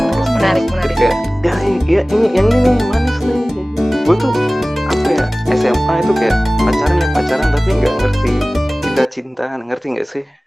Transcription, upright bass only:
0.12 0.53 A1 medium
0.68 1.10 E1 medium
1.24 1.66 G1 medium
1.80 2.22 D2 medium
2.37 2.79 G1 medium
2.93 3.35 D2 medium
3.49 3.91 D2 medium
4.06 4.47 A1 medium
4.61 5.03 D2 medium
5.18 5.59 A1 medium
5.74 6.15 D2 medium
6.30 6.72 A1 medium
6.86 7.28 D2 loud
7.42 7.84 A1 medium
7.99 8.40 G1 medium
8.55 8.96 D2 medium

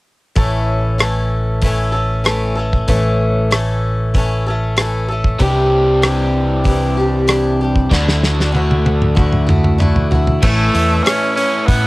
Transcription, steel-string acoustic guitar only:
0.35 0.98 A2 medium
0.35 0.98 E3 medium
0.35 0.99 A3 medium
0.35 0.99 C#4 medium
0.35 0.99 A4 medium
0.98 1.62 E3 soft
0.98 1.62 A3 soft
0.98 1.63 C#4 medium
0.98 1.63 A4 medium
1.63 1.93 E3 medium
1.63 1.94 A3 medium
1.63 1.93 C#4 medium
1.63 1.91 A4 medium
1.92 2.24 C#4 soft
1.92 2.24 A4 soft
1.96 2.24 A3 soft
2.24 2.56 E3 medium
2.24 2.56 A3 medium
2.24 2.56 C#4 medium
2.24 2.54 A4 medium
2.55 2.88 A3 soft
2.55 2.88 C#4 soft
2.55 2.87 A4 soft
2.88 3.50 A2 medium
2.88 3.50 E3 medium
2.88 3.50 A3 medium
2.88 3.51 C#4 medium
2.88 3.52 A4 medium
3.51 4.14 E3 medium
3.51 4.14 A3 medium
3.51 4.14 C#4 medium
3.51 4.15 A4 medium
4.14 4.45 E3 medium
4.14 4.46 A3 medium
4.14 4.46 C#4 medium
4.14 4.45 A4 medium
4.46 4.77 A3 soft
4.46 4.78 C#4 soft
4.46 4.77 A4 soft
4.78 5.08 E3 medium
4.78 5.09 A3 medium
4.78 5.09 C#4 medium
4.78 5.07 A4 medium
5.08 5.41 A3 soft
5.08 5.41 C#4 soft
5.08 5.39 A4 soft
5.39 6.02 C3 medium
5.39 6.02 E3 medium
5.39 6.03 G3 medium
5.39 6.05 D4 medium
5.39 6.04 G4 medium
6.03 6.64 E3 soft
6.03 6.64 G3 medium
6.03 6.66 D4 medium
6.03 6.66 G4 medium
6.64 6.96 E3 medium
6.64 6.97 G3 medium
6.64 6.97 D4 medium
6.64 6.96 G4 medium
6.97 7.27 G3 soft
6.97 7.28 D4 soft
6.97 7.28 G4 soft
7.27 7.59 E3 medium
7.27 7.59 G3 medium
7.27 7.60 D4 medium
7.31 7.60 G4 medium
7.61 7.92 G3 soft
7.61 7.91 D4 soft
7.61 7.91 G4 soft
7.91 8.51 D3 medium
7.91 8.54 A3 medium
7.91 8.54 E4 medium
7.91 8.55 F#4 medium
8.52 9.14 D3 medium
8.52 9.15 A3 soft
8.52 9.17 E4 medium
8.57 9.18 F#4 medium
9.15 9.47 D3 soft
9.15 9.48 A3 medium
9.15 9.47 E4 medium
9.15 9.45 F#4 medium
9.46 9.78 A3 soft
9.46 9.79 E4 soft
9.46 9.78 F#4 soft
9.78 10.10 D3 soft
9.78 10.11 A3 medium
9.78 10.11 E4 medium
9.78 10.09 F#4 medium
10.11 10.42 A3 soft
10.11 10.43 E4 soft
10.11 10.42 F#4 medium
10.42 10.73 A2 medium
10.42 10.74 E3 medium
10.42 10.74 A3 medium
10.42 10.72 C#4 medium
10.42 10.71 E4 medium
10.72 11.05 A3 soft
10.72 11.05 C#4 soft
10.72 11.04 E4 soft
11.04 11.36 E3 soft
11.04 11.37 A3 medium
11.04 11.36 C#4 soft
11.04 11.34 E4 medium
11.35 11.87 A3 soft
11.35 11.87 C#4 soft
11.35 11.87 E4 soft

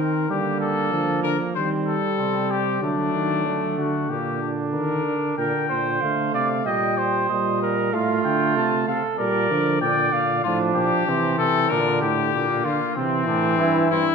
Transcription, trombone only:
0.29 0.94 D3 medium
0.93 1.57 F3 medium
1.56 2.84 G3 medium
2.82 3.47 F#3 medium
3.46 4.08 D3 medium
4.09 5.35 D3 medium
5.38 5.98 D3 medium
6.02 6.67 A3 medium
6.65 7.29 G3 medium
7.30 7.95 G3 medium
7.93 9.02 A3 medium
9.19 9.52 G3 medium
9.51 9.81 F3 medium
9.82 10.43 D3 medium
10.45 11.07 F3 medium
11.07 11.73 E3 medium
11.71 12.69 D3 medium
12.97 14.14 E3 loud

